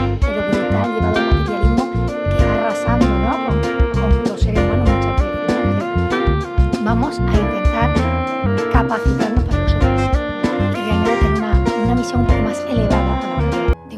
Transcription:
Already playing: fingered electric bass G1, string machine A#3 C4 F4 A4, hollow-body jazz guitar C4 F4 A#4
0.22 tenor saxophone D4, kick, closed hi-hat
0.40 muted fingered electric bass stroke
0.52 hollow-body jazz guitar C4 F4 A#4, muted fingered electric bass stroke, snare, closed hi-hat
0.70 fingered electric bass G2
0.84 tenor saxophone F4, closed hi-hat
1.00 fingered electric bass F2, snare
1.14 hollow-body jazz guitar C4 F4 A#4, tenor saxophone G4, muted fingered electric bass stroke, closed hi-hat
1.32 fingered electric bass D2, kick
1.46 tenor saxophone F4, closed hi-hat
1.63 fingered electric bass C2, kick, snare
1.77 tenor saxophone F4, snare, closed hi-hat
1.94 fingered electric bass A#1, snare
2.08 tenor saxophone D4, closed hi-hat
2.26 fingered electric bass F#1
2.39 fingered electric bass G1, hollow-body jazz guitar C4 F4 A#4, kick, closed hi-hat
2.70 closed hi-hat
2.87 fingered electric bass A#1
3.01 fingered electric bass C2, hollow-body jazz guitar C4 F4 C5, tenor saxophone C4, snare, closed hi-hat
3.32 closed hi-hat
3.49 fingered electric bass D2, tenor saxophone A#3, snare
3.63 hollow-body jazz guitar C4 F4 A#4, closed hi-hat
3.80 kick
3.94 fingered electric bass C2, tenor saxophone A#3, closed hi-hat
4.11 kick, snare
4.25 snare, closed hi-hat
4.41 fingered electric bass A#1, kick, snare
4.55 fingered electric bass F1, hollow-body jazz guitar C4 F4 A#4, tenor saxophone D4, kick, closed hi-hat
4.72 fingered electric bass F#1
4.85 fingered electric bass G1, hollow-body jazz guitar C4 F4 A#4, tenor saxophone C4, kick, closed hi-hat
5.17 tenor saxophone D4, kick, closed hi-hat
5.34 muted fingered electric bass stroke
5.48 hollow-body jazz guitar C4 F4 A#4, muted fingered electric bass stroke, snare, closed hi-hat
5.65 fingered electric bass G2
5.80 tenor saxophone F4, closed hi-hat
5.95 fingered electric bass F2, snare
6.10 hollow-body jazz guitar C4 F4 A#4, tenor saxophone G4, muted fingered electric bass stroke, closed hi-hat
6.26 fingered electric bass D2, kick
6.41 tenor saxophone F4, closed hi-hat
6.58 fingered electric bass C2, kick, snare
6.72 tenor saxophone F4, muted fingered electric bass stroke, snare, closed hi-hat
6.89 fingered electric bass A#1, snare
7.03 closed hi-hat
7.19 fingered electric bass B1
7.33 fingered electric bass C2, string machine A#3 D4 E4 A#4, hollow-body jazz guitar A#3 E4 A4, kick, closed hi-hat
7.38 tenor saxophone D4
7.65 kick, closed hi-hat
7.82 fingered electric bass D2
7.95 fingered electric bass E2, hollow-body jazz guitar A#3 E4 A#4, snare, closed hi-hat
7.99 tenor saxophone C4
8.27 closed hi-hat
8.44 fingered electric bass G2, tenor saxophone A#3
8.57 hollow-body jazz guitar A#3 E4 A4, closed hi-hat
8.74 fingered electric bass C3, kick
8.89 tenor saxophone A#3, open hi-hat
9.06 fingered electric bass C3, kick, snare
9.19 hollow-body jazz guitar A#3 E4 A4, snare, closed hi-hat
9.36 fingered electric bass E1, kick, snare
9.51 fingered electric bass F1, tenor saxophone D4, kick, closed hi-hat
9.67 fingered electric bass F#1, kick
9.80 fingered electric bass G1, hollow-body jazz guitar C4 F4 A#4, string machine C4 F4, tenor saxophone C4, kick, closed hi-hat
9.97 horn section C4 C5
10.13 tenor saxophone D4, kick, closed hi-hat
10.29 horn section D4 D5, muted fingered electric bass stroke
10.43 hollow-body jazz guitar C4 F4 A#4, horn section C4 C5, muted fingered electric bass stroke, snare, closed hi-hat
10.59 fingered electric bass G2, horn section C4 C5
10.75 tenor saxophone F4, closed hi-hat
10.91 fingered electric bass F2, horn section D4 D5, snare
11.05 horn section A#3 A#4, hollow-body jazz guitar C4 F4 A#4, tenor saxophone G4, muted fingered electric bass stroke, closed hi-hat
11.21 fingered electric bass D2, kick
11.35 tenor saxophone F4, closed hi-hat
11.53 fingered electric bass C2, kick, snare
11.66 horn section A#3 A#4, tenor saxophone F4, snare, closed hi-hat
11.84 fingered electric bass A#1, snare
11.97 closed hi-hat
12.15 fingered electric bass F#1
12.28 fingered electric bass G1, hollow-body jazz guitar C4 F4 A#4, tenor saxophone D4, kick, closed hi-hat
12.59 closed hi-hat
12.76 fingered electric bass A#1
12.90 fingered electric bass C2, hollow-body jazz guitar C4 F4 C5, tenor saxophone C4, snare, closed hi-hat
13.21 closed hi-hat
13.37 fingered electric bass D2, tenor saxophone A#3, snare
13.52 hollow-body jazz guitar C4 F4 A#4, closed hi-hat
13.68 kick

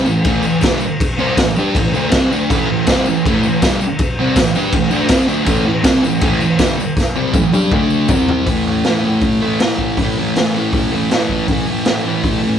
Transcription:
0.05 distorted electric guitar A2 E3, tambourine
0.24 distorted electric guitar A2 E3 A3, kick, crash
0.43 distorted electric guitar A2 E3, tambourine
0.61 distorted electric guitar G2 D3 G3, kick, snare, tambourine, crash
0.80 muted distorted electric guitar stroke, tambourine
1.00 kick, tambourine, crash
1.18 distorted electric guitar C3 G3 C4, tambourine
1.37 distorted electric guitar A2 E3, kick, snare, tambourine, crash
1.56 distorted electric guitar G3 D4 G4, tambourine
1.75 distorted electric guitar A2 E3, kick, crash
1.94 distorted electric guitar D3 A3 D4, tambourine
2.11 distorted electric guitar C3 G3 C4, kick, snare, tambourine, crash
2.31 distorted electric guitar D3 A3 D4, tambourine
2.50 distorted electric guitar A2 E3 A3, kick, tambourine, crash
2.70 distorted electric guitar A2 E3
2.87 distorted electric guitar C3 G3 C4, kick, snare, tambourine, crash
3.06 distorted electric guitar A2 E3, tambourine
3.26 distorted electric guitar A2 E3 A3, kick, crash
3.43 distorted electric guitar A2 E3, tambourine
3.62 distorted electric guitar G2 D3 G3, kick, snare, tambourine, crash
3.81 muted distorted electric guitar stroke, tambourine
3.99 kick, tambourine, crash
4.19 distorted electric guitar C3 G3 C4
4.36 distorted electric guitar A2 E3, kick, snare, tambourine, crash
4.55 distorted electric guitar G3 D4 G4, tambourine
4.72 distorted electric guitar A2 E3, kick, crash
4.91 distorted electric guitar D3 A3 D4, tambourine
5.08 distorted electric guitar C3 G3 C4, kick, snare, tambourine, crash
5.28 distorted electric guitar D3 A3 D4, tambourine
5.45 distorted electric guitar A2 E3 A3, kick, tambourine, crash
5.65 distorted electric guitar A2 E3
5.83 distorted electric guitar C3 G3 C4, kick, snare, tambourine, crash
6.03 distorted electric guitar A2 E3, tambourine
6.21 distorted electric guitar A2 E3 A3, kick, crash
6.41 distorted electric guitar A2 E3, tambourine
6.59 distorted electric guitar G2 D3 G3, kick, snare, tambourine, crash
6.79 muted distorted electric guitar stroke, tambourine
6.97 kick, snare, tambourine
7.16 distorted electric guitar C3 G3 C4, tambourine
7.34 distorted electric guitar A2 E3, kick, high tom, tambourine
7.53 distorted electric guitar G3 D4 G4, high tom, tambourine
7.72 distorted electric guitar D3 A3 D4, kick, mid tom
7.90 tambourine
8.08 distorted electric guitar C3 G3 C4, kick, floor tom, tambourine
8.29 floor tom
8.46 distorted electric guitar A2 E3, kick, open hi-hat
8.51 distorted electric guitar A3
8.67 distorted electric guitar E3 A3
8.84 distorted electric guitar A2, snare, open hi-hat
8.89 distorted electric guitar E3 A3
9.04 distorted electric guitar A3
9.08 distorted electric guitar E3
9.21 kick, open hi-hat
9.42 distorted electric guitar A3
9.46 distorted electric guitar E3
9.60 distorted electric guitar A2 E3, snare, open hi-hat
9.64 distorted electric guitar A3
9.78 kick
9.97 distorted electric guitar A2 E3, kick, open hi-hat
10.02 distorted electric guitar A3
10.18 distorted electric guitar A3
10.22 distorted electric guitar E3
10.36 distorted electric guitar A2 E3, snare, open hi-hat
10.41 distorted electric guitar A3
10.54 distorted electric guitar A3
10.58 distorted electric guitar E3
10.73 kick, open hi-hat
10.92 distorted electric guitar E3 A3
11.10 distorted electric guitar A2 E3, snare, open hi-hat
11.15 distorted electric guitar A3
11.29 kick
11.48 distorted electric guitar A2 E3, kick, open hi-hat
11.52 distorted electric guitar A3
11.67 distorted electric guitar A3
11.71 distorted electric guitar E3
11.85 distorted electric guitar A2 E3, snare, open hi-hat
11.89 distorted electric guitar A3
12.04 distorted electric guitar A3
12.08 distorted electric guitar E3
12.24 kick, open hi-hat
12.44 distorted electric guitar A3
12.48 distorted electric guitar E3

